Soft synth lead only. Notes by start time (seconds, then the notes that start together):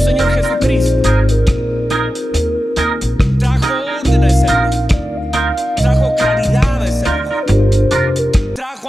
Already playing: D5
0.63 C5
1.31 A#4
4.08 F5
4.93 D5
5.17 F5
5.79 D#5
6.66 D5
7.43 B4
7.51 C5
8.19 A#4